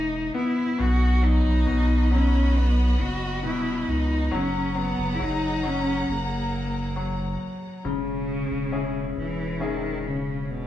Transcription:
Already playing: E1 E3 D#4
0.34 B3 E4
0.77 B1 B2 F#4 D#5 B5
1.22 F#3 D#4
1.45 B1
1.66 B1 B2
2.11 F#3 C#4
2.57 B3
2.99 F#1 F#4
3.43 D#1 B2 E4
3.88 C#2 D#4
4.31 F#1 F#3 C#4 G#4 F#5 A#5
4.75 F#3 B3
4.98 F#1
5.15 E4
5.19 F#1 F#3 D#4
5.63 F#3 C#4
6.08 F#1 A#3
6.96 F#3
7.84 E1 C#3
8.51 E1
8.72 C#4 E4 G#4
9.17 E1 E3
9.60 D#3 C#4 G#4 E5
10.07 C#3
10.43 C#3
10.51 B2

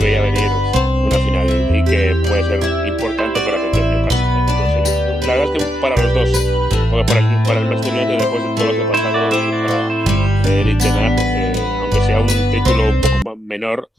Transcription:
Already playing: G3 B3 D4 B4
0.00 G1
0.36 B4
0.73 C2 C4
1.11 C2 C4
1.48 E4
1.70 E2
1.86 G4
2.24 D5
2.61 E4
2.98 C2 G4
3.19 E4 C5
3.35 F#4 D5
3.56 E4 C5
3.73 A1 E4
4.10 B1 B3
4.48 D4
4.68 D2
4.85 G4, tambourine
5.22 B4
5.59 D4
5.97 B1 G4
6.34 B4, tambourine
6.71 A1 A2
7.08 A2
7.45 C4
7.82 E4
8.19 C5
8.57 A3
8.94 E4 C5
9.14 F#4 D5
9.31 G4 C5 E5
9.52 F#4 D5
9.68 C4
9.90 E4 C5
10.06 G1 G3
10.44 D4
10.64 A1
10.80 B3, tambourine
11.18 B4
11.54 B3
11.91 G1 D4
12.28 B4, tambourine
12.65 C2 C4
13.03 C2 C4

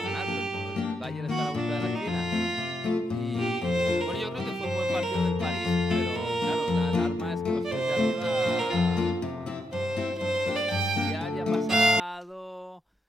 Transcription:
0.03 G2 G4
0.27 A#3 D4 G4
0.53 G2
0.76 A#3 D4 G4
1.04 D#3
1.28 A#3 D#4 F#4
1.54 A#2 D4
1.80 A#3 D#4 F#4
1.95 D#4
2.06 F2 F4
2.32 A3 C4 F4
2.58 C3
2.84 A3 C4 F4
3.10 A#2
3.34 A#3 D4 F4 G4
3.61 F2 C5
3.86 A#3 D4 F4
4.01 A#4
4.13 C3
4.37 G3 C4 E4 G4
4.63 G2 C5
4.89 G3 C4 E4
5.03 A#4
5.14 F2
5.39 A#3 C4 F4
5.65 F2
5.90 A3 C4 F4 A4
6.15 A#2 A#4
6.42 A#3 D4 F4
6.68 F2
6.93 A#3 D4 F4
7.20 F2
7.45 A3 C4 F4
7.65 D5
7.71 C3 C5
7.97 A3 C4 F4
8.22 A#2 C5
8.46 A#3 D4 F4
8.59 A#4
8.70 F2 F4
8.97 A#3 D4 F4
9.22 C3
9.46 C4 E4 G4
9.72 G2 C5
9.97 C4 E4 G4
10.17 G2 C5
10.46 A#3 D4 G4
10.56 D5
10.69 G2 G5
10.96 A#3 D4 G4
11.21 D3 A3
11.46 A3 D4 F4
11.69 A2 F5
11.96 A3

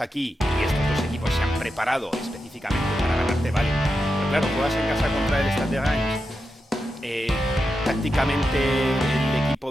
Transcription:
0.41 E1 E2 B2 E3, kick, open hi-hat
0.69 D2 D3 A3 D4, kick
0.97 E1 E2 B2, snare, open hi-hat
1.26 E2 E3 B3 E4, kick
1.55 open hi-hat
2.13 snare, open hi-hat
2.70 G1 G2 D3 G3, kick, open hi-hat
2.99 E1 E2 B2 E3, kick
3.27 E1 E2 B2, snare, open hi-hat
3.56 D2 D3 A3 D4, kick
3.84 G1 G2 D3 G3, kick, open hi-hat
4.01 snare
4.42 A1 A2 E3 A3, snare, open hi-hat
4.99 A1 A2 E3 A3, kick, open hi-hat
5.28 G2 G3 D4 G4, kick
5.57 A1 A2 E3, snare, open hi-hat
5.85 A2 A3 E4 A4, kick
6.15 open hi-hat
6.30 snare
6.72 snare, open hi-hat
7.29 C2 C3 G3 C4, kick, open hi-hat
7.57 A1 A2 E3 A3, kick
7.85 A1 A2 E3, snare, open hi-hat
8.13 G1 G2 D3 G3, kick
8.43 C2 C3 G3 C4, kick, open hi-hat
8.99 D2 D3 A3 D4, snare, open hi-hat

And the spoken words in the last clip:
aquí y estos dos equipos se han preparado específicamente para ganarte, vale. Pero claro, juegas en casa contra el Stade de Reims. Eh, tácticamente el equipo